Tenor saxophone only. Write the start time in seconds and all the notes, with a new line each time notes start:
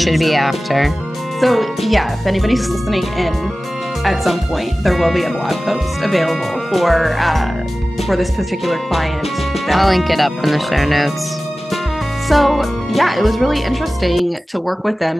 0.54 G#3
1.00 A#3
1.16 C4
1.46 C#4
3.04 G#3
3.49 A#3
3.65 C4
3.96 A#3
4.91 C#4
5.32 A#3
5.52 C4
5.93 C#4
6.14 C#4
6.56 A#3
7.17 C#4
8.63 C4
9.05 A#3
9.25 C#4
9.68 D#4
9.87 D#4
10.29 C4
10.91 C#4
11.72 F4
11.88 D#4
12.02 C#4
12.32 C4
12.64 A#3
12.81 C#4